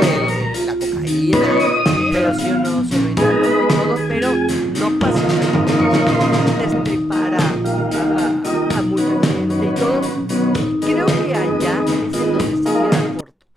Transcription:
Already playing: tonewheel organ G3 A#3 D#4 C#5
0.01 upright bass A#1, vibraphone G4, snare, closed hi-hat
0.28 tonewheel organ A#4, closed hi-hat
0.40 upright bass C2
0.54 vibraphone F4, closed hi-hat
0.81 closed hi-hat
0.93 upright bass D#2
1.07 vibraphone D#4, closed hi-hat
1.33 upright bass B1, tonewheel organ B3 C#4 D#4 B4, vibraphone F4, kick, closed hi-hat
1.47 tonewheel organ C#5
1.60 tonewheel organ D#5, snare, closed hi-hat
1.85 upright bass F#2, vibraphone D#4, snare, closed hi-hat
2.12 tonewheel organ F4, snare, closed hi-hat
2.25 upright bass G#1
2.38 vibraphone B3, closed hi-hat
2.65 closed hi-hat
2.78 upright bass A#1
2.91 vibraphone C#4, snare, closed hi-hat
3.17 upright bass G#1, tonewheel organ G#3 B3 D#4 G#4, vibraphone D#4, kick, closed hi-hat
3.31 tonewheel organ A#4
3.43 tonewheel organ B4, closed hi-hat
3.69 upright bass D#2, vibraphone G4, snare, closed hi-hat
3.96 tonewheel organ G#4, closed hi-hat
4.10 upright bass F1
4.22 vibraphone F4, closed hi-hat
4.49 snare, closed hi-hat
4.62 upright bass G#1
4.75 vibraphone D#4, snare, closed hi-hat
5.01 upright bass C#2, tonewheel organ F3 A#3 D#4, vibraphone F4, kick, high tom
5.15 snare
5.28 snare
5.41 snare
5.53 upright bass G#1, vibraphone D#4, mid tom
5.67 snare
5.80 tonewheel organ C#5, mid tom
5.93 upright bass A#1, snare
6.06 vibraphone C#4, tonewheel organ C5, kick, snare
6.19 snare
6.32 tonewheel organ A#4, snare
6.46 upright bass C#2, snare
6.59 vibraphone D#4, floor tom
6.72 floor tom
6.85 upright bass D#2, vibraphone D#4, kick, closed hi-hat
7.11 tonewheel organ D#3 G3 A#3 D#4, closed hi-hat
7.38 upright bass A#1, vibraphone F4, snare, closed hi-hat
7.64 tonewheel organ D#3 G3 A#3 F4, closed hi-hat
7.78 upright bass C2
7.91 vibraphone D#4, closed hi-hat
8.18 closed hi-hat
8.31 upright bass C2
8.44 tonewheel organ D#3 G3 A#3 D#4, vibraphone F4, closed hi-hat
8.70 upright bass B1, vibraphone D#4, kick, closed hi-hat
8.97 tonewheel organ D#3 F#3 B3 C#4, closed hi-hat
9.23 upright bass F#2, vibraphone D#4, snare, closed hi-hat
9.50 tonewheel organ D#3 F#3 B3 C#4, closed hi-hat
9.63 upright bass G#1
9.76 vibraphone C#4, snare, closed hi-hat
10.02 closed hi-hat
10.16 upright bass B1
10.29 tonewheel organ D#3 F#3 B3 C#4, vibraphone B3, closed hi-hat
10.55 upright bass G#1, vibraphone D#4, kick, closed hi-hat
10.82 tonewheel organ D#3 G#3 B3 D#4, closed hi-hat
11.08 upright bass D#2, vibraphone F4, snare, closed hi-hat
11.33 tonewheel organ D#3 G#3 B3 D#4, closed hi-hat
11.48 upright bass F1
11.60 vibraphone D#4, snare, closed hi-hat
11.87 snare, closed hi-hat
12.00 upright bass G#1
12.13 tonewheel organ D#3 G#3 B3 D#4, vibraphone F4, closed hi-hat
12.39 upright bass C#2, vibraphone D#4, kick, closed hi-hat
12.65 tonewheel organ F3 G#3 A#3 D#4, closed hi-hat
12.92 upright bass G#1, snare, closed hi-hat

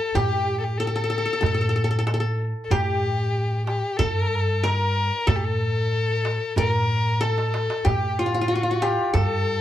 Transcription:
Already playing: qanun G4 A4, violin A4
0.15 upright bass A2, qanun G4, violin G4, darbuka dum
0.32 darbuka ka
0.60 violin A4
0.64 violin G4
0.78 violin A4, qanun A4, darbuka ka
0.87 qanun A4
0.95 qanun A4, darbuka ka
1.04 qanun A4
1.10 qanun A4
1.18 qanun A4
1.25 qanun A4, darbuka ka
1.33 qanun A4
1.41 upright bass A2, qanun A4, darbuka dum
1.46 qanun A4
1.54 qanun A4
1.61 qanun A4
1.69 qanun A4
1.76 qanun A4
1.84 qanun A4
1.91 qanun A4, darbuka ka
1.99 qanun A4
2.07 qanun A4, darbuka tek
2.14 qanun A4
2.20 qanun A4
2.39 darbuka ka
2.65 violin A4
2.71 upright bass A2, qanun G4, violin G4, darbuka dum
2.88 darbuka ka
3.36 darbuka ka
3.52 darbuka ka
3.67 violin G4, darbuka tek
3.84 darbuka ka
3.97 upright bass G2, violin A4, qanun A4, darbuka dum
4.48 darbuka ka
4.63 violin A#4, qanun A#4, darbuka tek
4.96 darbuka ka
5.27 upright bass A2, qanun A4, violin A4, darbuka dum
5.36 violin G4
5.45 violin A4
5.76 darbuka ka
5.93 darbuka ka
6.09 darbuka ka
6.25 darbuka tek
6.56 upright bass A2, qanun A#4, violin A#4, darbuka dum
7.21 qanun A4, violin A4, darbuka tek
7.38 darbuka ka
7.54 darbuka tek
7.70 darbuka ka
7.85 upright bass A2, qanun G4, violin G4, darbuka dum
8.02 darbuka ka
8.19 violin F4, qanun F4
8.26 qanun F4
8.34 qanun F4
8.41 qanun F4
8.48 qanun F4
8.55 qanun F4
8.63 qanun F4, darbuka ka
8.71 qanun F4
8.82 qanun G4, darbuka tek
8.99 darbuka ka
9.14 upright bass G2, qanun A4, violin A4, darbuka dum

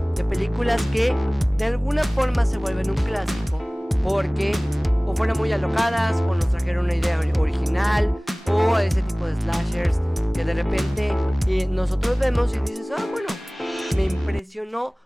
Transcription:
Already playing: analog synth bass E2, tine electric piano C#4 E4 G4 A4
0.16 analog synth bass A1, closed hi-hat
0.34 wobble bass A1, closed hi-hat
0.66 tine electric piano C#4 E4 G4 A4
0.78 wobble bass C#2, snare, closed hi-hat
0.97 wobble bass C#2, closed hi-hat
1.10 tine electric piano C#4 E4 G4 A4, cross-stick
1.28 cross-stick
1.41 analog synth bass G1, kick, closed hi-hat
1.59 closed hi-hat
1.91 closed hi-hat
2.04 analog synth bass A1, snare, closed hi-hat
2.22 closed hi-hat
2.35 tine electric piano C#4 E4 G4 A4, kick
2.53 wobble bass A1, closed hi-hat
2.66 closed hi-hat
2.84 closed hi-hat
2.97 wobble bass A1, tine electric piano C#4 E4 G4 A4, kick, snare
3.16 closed hi-hat
3.29 snare, closed hi-hat
3.47 kick, closed hi-hat
3.60 tine electric piano C4 E4 F4 A4
3.91 wobble bass D2, kick, closed hi-hat
4.10 closed hi-hat
4.41 closed hi-hat
4.53 wobble bass D2, snare, closed hi-hat
4.72 cross-stick, closed hi-hat
4.85 analog synth bass A1, tine electric piano C4 E4 F4 A4, kick
5.16 analog synth bass D2, closed hi-hat
5.35 wobble bass D2, closed hi-hat
5.65 tine electric piano C4 E4 F4 A4
5.78 wobble bass F2, snare, closed hi-hat
5.97 wobble bass F2, closed hi-hat
6.10 tine electric piano C4 E4 F4 A4, cross-stick
6.28 cross-stick
6.41 analog synth bass C2, kick, closed hi-hat
6.59 closed hi-hat
6.91 closed hi-hat
7.03 analog synth bass D2, snare, closed hi-hat
7.22 closed hi-hat
7.34 tine electric piano C4 E4 F4 A4, kick
7.53 analog synth bass C2
7.66 closed hi-hat
7.84 closed hi-hat
7.97 tine electric piano C4 E4 F4 A4, kick
8.29 snare, closed hi-hat
8.46 analog synth bass F2, tine electric piano C4 E4 F4 A4, closed hi-hat
8.60 tine electric piano C4 E4 F4 A4
8.91 wobble bass A1, kick, closed hi-hat
9.10 closed hi-hat
9.41 closed hi-hat
9.54 wobble bass A1, snare, closed hi-hat
9.72 cross-stick, closed hi-hat
9.85 analog synth bass E2, tine electric piano C#4 E4 G4 A4, kick
10.16 analog synth bass A1, closed hi-hat
10.35 wobble bass A1, closed hi-hat
10.66 tine electric piano C#4 E4 G4 A4
10.78 wobble bass C#2, snare, closed hi-hat
10.97 wobble bass C#2, closed hi-hat
11.10 tine electric piano C#4 E4 G4 A4, cross-stick
11.29 cross-stick
11.41 analog synth bass G1, kick, closed hi-hat
11.60 closed hi-hat
11.91 closed hi-hat
12.04 analog synth bass A1, snare, closed hi-hat
12.23 cross-stick, closed hi-hat
12.35 tine electric piano C#4 E4 G4 A4, kick
12.53 analog synth bass C#2, closed hi-hat
12.67 closed hi-hat, reverse cymbal
12.76 closed hi-hat
12.97 tine electric piano C#4 E4 G4 A4, snare
13.16 closed hi-hat
13.29 snare, closed hi-hat
13.48 closed hi-hat
13.60 tine electric piano C4 E4 F4 A4
13.79 closed hi-hat
13.92 wobble bass D2, kick, closed hi-hat
14.10 closed hi-hat

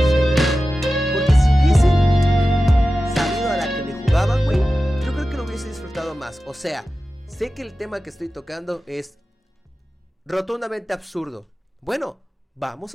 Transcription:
Already playing: fingered electric bass C#2, horn section C3 G#3 D#4, tine electric piano C3 F3 G#3 D#4, tonewheel organ F3 D#5 G#5 C6, lead electric guitar C5
0.36 lead electric guitar C#5, snare, closed hi-hat
0.83 lead electric guitar C#5, closed hi-hat
1.29 fingered electric bass C#2, lead electric guitar F#5, kick, closed hi-hat
1.70 tine electric piano G#3 A#3
1.75 fingered electric bass F#1, horn section C#3 A#3 F4, tonewheel organ F#3 F5 G#5 A#5, tine electric piano C#4, lead electric guitar F5, kick, closed hi-hat
1.82 tine electric piano F4
2.23 closed hi-hat
2.68 kick, closed hi-hat
3.16 lead electric guitar F5, snare, closed hi-hat
3.62 lead electric guitar C#5, closed hi-hat
4.08 fingered electric bass G#1, lead electric guitar C5, kick, closed hi-hat
4.49 tine electric piano G#3 C4
4.54 fingered electric bass C#2, horn section C3 G#3 F4, tine electric piano D#4, tonewheel organ F4 D#5 G#5 C6, kick, closed hi-hat
4.61 tine electric piano F4
5.01 lead electric guitar A#4, closed hi-hat
5.47 closed hi-hat
5.95 lead electric guitar C5, snare, closed hi-hat
6.40 closed hi-hat
6.87 fingered electric bass C#2, kick, closed hi-hat
7.28 tine electric piano G#3 A#3
7.33 fingered electric bass F#1, horn section C#3 A#3 F#4, tonewheel organ F#3 F5 G#5 A#5, tine electric piano C#4, lead electric guitar C#5, kick, closed hi-hat
7.39 tine electric piano E4
7.46 tine electric piano F4
7.80 closed hi-hat
8.26 kick, closed hi-hat
8.73 snare, closed hi-hat
9.19 closed hi-hat
9.65 fingered electric bass C#2, kick, closed hi-hat

